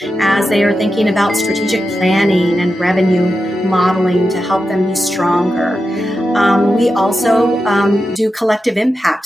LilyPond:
<<
  \new Staff \with { instrumentName = "Crotales" } { \time 5/4 \key b \phrygian \tempo 4 = 147 r2. c''''2 | r1 r4 | r1 r4 | r1 r4 | }
  \new Staff \with { instrumentName = "Ambient pad" } { \time 5/4 \key b \phrygian << { <e' c''>1~ <e' c''>4 | <d' b'>1~ <d' b'>4 | <e' d''>1~ <e' d''>4 | <d' b'>1~ <d' b'>4 | } \\ { a1~ a4~ | a1~ a4 | g1~ g4 | a1~ a4 | } >> }
  \new Staff \with { instrumentName = "Felt piano" } { \time 5/4 \key b \phrygian e'8 c'8 d'8 e'8 d'8 d'8 e'8 d'8 e'8 d'8 | e'8 e'8 d'8 e'8 fis'8 e'8 e'8 fis'8 g'8 fis'8 | g'8 d'8 e'8 fis'8 d'8 d'8 e'8 d'8 e'8 d'8 | e'8 e'8 d'8 e'8 fis'8 e'8 e'8 fis'8 g'8 fis'8 | }
  \new Staff \with { instrumentName = "French horn" } { \clef bass \time 5/4 \key b \phrygian a4 fis4 g4 a4 g8 fis8 | e4. r8 d4 fis4 a8 fis8 | a4 g2 b4 g8 a8 | b2 c'8 b4 r8 a4 | }
>>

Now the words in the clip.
as they are thinking about strategic planning and revenue modeling to help them be stronger. Um, we also um, do collective impact.